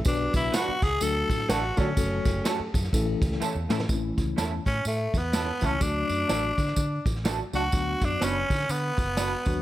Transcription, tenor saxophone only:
0.07 0.33 D4 medium
0.36 0.57 E4 loud
0.55 0.85 F#4 loud
0.83 1.03 G#4 loud
1.02 1.51 A4 loud
1.49 1.79 F#4 loud
1.78 2.45 C#4 medium
4.67 4.84 C#4 medium
4.87 5.19 A3 medium
5.18 5.67 B3 medium
5.66 5.83 C#4 medium
5.82 7.06 D4 loud
7.56 8.06 F#4 loud
8.04 8.25 D4 loud
8.24 8.73 C#4 loud
8.71 9.61 B3 loud

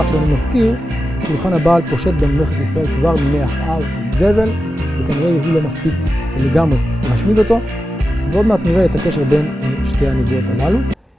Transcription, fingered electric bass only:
0.00 0.25 A#1 loud
0.27 0.53 C2 medium
0.59 0.73 C2 medium
0.90 1.17 A#1 medium
2.03 2.17 C2 medium
2.20 2.52 C2 medium
2.52 2.79 G2 medium
2.85 3.91 C2 medium
4.13 4.40 F2 medium
4.45 4.59 F2 medium
4.79 5.05 D#2 medium
5.92 6.05 F2 medium
6.07 6.41 A#1 medium
6.40 6.66 F2 medium
6.72 7.78 A#1 medium
8.00 8.27 C2 medium
8.33 8.47 C2 medium
8.66 8.92 A#1 medium
9.78 9.92 C2 medium
9.94 10.28 C2 medium
10.26 10.53 G2 medium
10.58 10.94 C2 medium

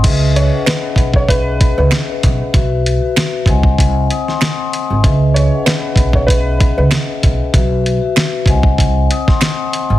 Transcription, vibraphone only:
0.00 0.40 C#4 medium
0.00 0.40 G#4 medium
0.00 0.41 B4 medium
0.00 0.20 G#5 medium
0.04 0.41 D#5 medium
0.04 0.41 E5 loud
0.51 1.12 C#4 medium
0.51 1.12 G#4 medium
0.51 1.13 B4 medium
0.51 1.13 D#5 medium
0.51 1.14 F#5 medium
1.27 2.25 C#4 medium
1.27 2.26 G#4 medium
1.27 2.27 D#5 medium
1.27 2.27 E5 medium
2.53 2.90 F#4 loud
2.53 2.91 B4 medium
2.53 2.92 E5 loud
3.02 3.47 F#4 medium
3.02 3.48 B4 medium
3.02 3.49 E5 medium
3.46 4.48 C4 loud
3.46 4.48 C5 loud
3.46 4.10 D#5 medium
3.46 4.10 F#5 medium
3.46 4.10 G#5 loud
4.11 4.27 G#5 medium
4.11 4.27 D#6 medium
4.28 4.41 F#5 medium
4.28 4.41 C6 medium
4.40 4.58 G#5 medium
4.40 4.57 D#6 medium
4.58 4.88 F#5 medium
4.58 4.88 C6 medium
4.91 5.03 D#5 medium
4.91 5.20 G#5 medium
5.02 5.40 C#4 medium
5.02 5.40 G#4 medium
5.02 5.41 B4 medium
5.02 5.41 D#5 medium
5.02 5.41 E5 loud
5.51 6.12 C#4 medium
5.51 6.12 G#4 medium
5.51 6.13 B4 medium
5.51 6.13 D#5 medium
5.51 6.14 F#5 medium
6.27 7.25 C#4 medium
6.27 7.26 G#4 medium
6.27 7.26 D#5 medium
6.27 7.27 E5 medium
7.53 7.90 F#4 medium
7.53 7.91 B4 medium
7.53 7.92 E5 loud
8.02 8.47 F#4 medium
8.02 8.48 B4 medium
8.02 8.48 E5 medium
8.46 9.48 C4 loud
8.46 9.48 C5 loud
8.46 9.10 D#5 medium
8.46 9.10 F#5 medium
8.46 9.10 G#5 loud
9.11 9.27 G#5 medium
9.11 9.27 D#6 medium
9.28 9.41 C6 medium
9.40 9.57 D#6 medium
9.58 9.88 F#5 medium
9.58 9.88 C6 medium
9.91 9.98 D#5 medium
9.91 9.98 G#5 medium

